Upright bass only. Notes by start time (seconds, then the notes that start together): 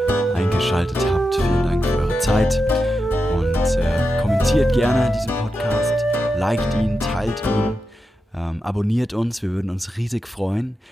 0.07 G#2
0.50 B1
1.37 F1
2.23 F1
2.67 A1
3.10 G1
3.54 F1
3.96 E1
4.40 F1
4.83 G#1
5.26 A1
5.69 A#1
6.57 F1
7.43 A1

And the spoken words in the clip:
eingeschaltet habt. Vielen Dank für eure Zeit und äh, kommentiert gerne diesen Podcast, liked ihn, teilt ihn. Ähm, abonniert uns, wir würden uns riesig freuen,